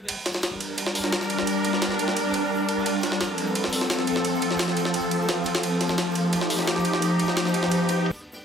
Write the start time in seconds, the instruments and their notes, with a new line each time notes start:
0.08 synth drone G3 D4 A#4, closed hi-hat, ride
0.26 snare, closed hi-hat, ride
0.34 snare
0.43 snare, closed hi-hat, ride
0.60 closed hi-hat, ride
0.78 closed hi-hat, ride
0.87 snare
0.95 closed hi-hat, open hi-hat
1.04 snare
1.12 snare, closed hi-hat, ride
1.21 snare
1.30 closed hi-hat, ride
1.39 snare
1.47 closed hi-hat, ride
1.65 closed hi-hat, ride
1.73 snare
1.82 snare, ride
1.91 snare
1.99 closed hi-hat, ride
2.08 snare
2.17 closed hi-hat, ride
2.34 closed hi-hat, ride
2.51 closed hi-hat
2.69 closed hi-hat, ride
2.86 synth drone F3 C4 A4, closed hi-hat, ride
3.03 snare, closed hi-hat, ride
3.12 snare
3.21 snare, closed hi-hat, ride
3.38 closed hi-hat, ride
3.55 closed hi-hat, ride
3.64 snare
3.73 closed hi-hat, open hi-hat
3.81 snare
3.90 snare, ride
3.99 snare
4.07 closed hi-hat, ride
4.16 snare
4.25 closed hi-hat, ride
4.42 closed hi-hat, ride
4.51 snare
4.59 snare, closed hi-hat, ride
4.68 snare
4.77 closed hi-hat, ride
4.85 snare
4.94 closed hi-hat, ride
5.11 closed hi-hat, ride
5.29 snare, closed hi-hat, ride
5.46 closed hi-hat, ride
5.55 snare, ride
5.63 synth drone D#4 G4, closed hi-hat, ride
5.81 snare, closed hi-hat, ride
5.89 snare
5.98 snare, closed hi-hat, ride
6.15 closed hi-hat, ride
6.33 closed hi-hat, ride
6.41 snare
6.50 closed hi-hat, open hi-hat
6.59 snare
6.67 snare, closed hi-hat, ride
6.76 snare
6.85 closed hi-hat, ride
6.93 snare
7.02 closed hi-hat, ride
7.19 closed hi-hat, ride
7.28 snare
7.37 snare, closed hi-hat, ride
7.45 snare
7.54 closed hi-hat, ride
7.63 snare
7.71 closed hi-hat, ride
7.89 closed hi-hat, ride
8.06 closed hi-hat